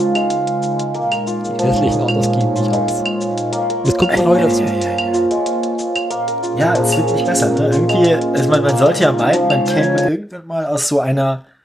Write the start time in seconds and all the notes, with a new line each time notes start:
Already playing: C#3 F3 G#3 A#3 C#4 D#4 F4 A#4
0.00 F4
0.15 G#3, closed hi-hat, cabasa, claves
0.30 closed hi-hat, cabasa
0.47 closed hi-hat
0.63 cabasa
0.79 closed hi-hat, cabasa
0.94 A#2 G#3 A#3 D#4 A#4 C#5, closed hi-hat, cabasa
1.12 A#4, closed hi-hat, cabasa, claves
1.27 F4, cabasa
1.45 cabasa
1.59 F3, closed hi-hat, cabasa
1.76 C#4, closed hi-hat
1.92 cabasa
2.09 cabasa, claves
2.24 closed hi-hat, cabasa
2.41 closed hi-hat
2.56 F4, cabasa
2.73 G#3, closed hi-hat, cabasa
2.88 closed hi-hat, cabasa
3.06 closed hi-hat, claves
3.21 cabasa
3.38 closed hi-hat, cabasa
3.52 A#3 F4 C5, closed hi-hat, cabasa
3.70 A#4, closed hi-hat
3.84 F4, cabasa
4.02 cabasa, claves
4.17 F3, closed hi-hat, cabasa
4.34 C#4
4.50 cabasa
4.67 cabasa
4.81 closed hi-hat, cabasa
4.98 closed hi-hat, claves
5.14 F4, cabasa
5.31 G#3, closed hi-hat, cabasa
5.46 closed hi-hat, cabasa
5.63 closed hi-hat
5.79 cabasa
5.95 closed hi-hat, cabasa, claves
6.10 A#2 A#3 C#4 G#4 A#4, closed hi-hat, cabasa
6.28 A#4, closed hi-hat, cabasa
6.43 F4, cabasa
6.61 cabasa
6.75 F3, closed hi-hat, cabasa
6.92 C#4, closed hi-hat, claves
7.08 cabasa
7.25 cabasa
7.40 closed hi-hat, cabasa
7.57 closed hi-hat
7.72 F4, cabasa
7.89 G#3, closed hi-hat, cabasa, claves
8.04 closed hi-hat, cabasa
8.22 closed hi-hat
8.37 cabasa
8.54 closed hi-hat, cabasa
8.69 C#3 G#3 A#3 D#4 F4, closed hi-hat, cabasa
8.86 A#4, closed hi-hat
9.01 F4, cabasa
9.19 cabasa
9.33 F3, closed hi-hat, cabasa
9.50 C#4, claves
9.66 C#5, cabasa
9.83 cabasa
9.98 closed hi-hat, cabasa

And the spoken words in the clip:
Die hässlichen Autos gehen nicht aus. Und es kommt immer neu dazu. Ja, ja, ja. Ja, es wird nicht besser, ne? Irgendwie, also man, man sollte ja meinen, man käme irgendwann mal aus so einer